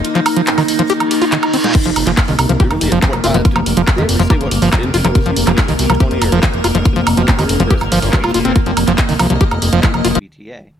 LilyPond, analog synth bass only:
\new Staff \with { instrumentName = "Analog synth bass" } { \clef bass \time 4/4 \key c \phrygian \tempo 4 = 141 r1 | r16 f,,16 f,,16 f,,16 r16 c,16 c,16 c,16 r16 f,,16 f,,16 f,,16 r16 f,,16 f,,16 f,,16 | r16 f,,16 f,,16 f,,16 r16 f,,16 f,,16 f,,16 r16 g,,16 g,,16 g,,16 r16 f,,16 f,,16 f,,16 | r16 f,,16 f,,16 f,,16 r16 c,16 c,16 c,16 r16 f,,16 f,,16 f,,16 r16 f,,16 f,,16 f,,16 |
r16 f,,16 f,,16 f,,16 r16 f,,16 f,,16 f,,16 r16 g,,16 g,,16 g,,16 r16 f,,16 f,,16 f,,16 | r16 f,,16 f,,16 f,,16 r16 c,16 c,16 c,16 r16 f,,16 f,,16 f,,16 r16 f,,16 f,,16 f,,16 | }